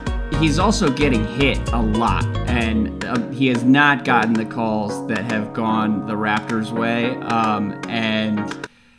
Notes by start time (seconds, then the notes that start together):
Already playing: C#3 F#3 D#4 A#4
0.06 F#4 C#5, finger snap, kick, cross-stick, high conga, shaker
0.33 G#1 B2 G#3 B3 D#4 G#4 A#4 C#5, high conga, shaker
0.47 shaker
0.60 G#3 B3 D#4 A#4, kick, low conga, shaker
0.87 D#4 B4, finger snap, cross-stick, shaker
1.01 G#1 G#3 B3 D#4 F4 A#4 C#5, finger snap, cross-stick, shaker
1.14 G#4 D#5, low conga, shaker
1.28 high conga
1.40 A#1 G#3 B3 D#4 F4 A#4 C#5, finger snap, kick, cross-stick, shaker
1.54 shaker
1.66 G#4 C#5, kick, high tom, shaker
1.81 G#1, high tom
1.95 D#4 B4, high conga, shaker
2.07 F#1, mid tom, shaker
2.20 mid tom, high conga, shaker
2.35 G#1 F4 C#5
2.48 C#2 G#3 B3 D#4 F#4 A#4 D#5, floor tom, high conga, low conga, shaker
2.61 floor tom, shaker
2.74 C#3 F#3 A#3 C#4 D#4 A#4
3.01 finger snap, cross-stick
3.15 F#3 C#4 D#4 A#4, finger snap, cross-stick
3.55 F#3 C#4 D#4 A#4, finger snap, cross-stick
4.09 F#3 C#4 D#4 A#4
4.22 finger snap, cross-stick
4.35 finger snap, cross-stick
4.89 F#3 B3 C#4 D#4 B4
5.16 finger snap, cross-stick
5.29 F#3 C#4 D#4 B4, finger snap, cross-stick
5.69 F#3 C#4 D#4 B4
6.37 finger snap, cross-stick
6.49 finger snap, cross-stick
6.76 F#3 C#4 D#4 B4
7.03 F#3 C#4 D#4 A#4
7.30 finger snap, cross-stick
7.43 F#3 C#4 D#4 A#4, finger snap, cross-stick
7.83 F#3 C#4 D#4 A#4, finger snap, cross-stick
8.37 F#3 C#4 D#4 A#4
8.51 finger snap, cross-stick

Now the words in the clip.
he's also getting hit a lot, and uh, he has not gotten the calls that have gone the Raptors' way. Um, and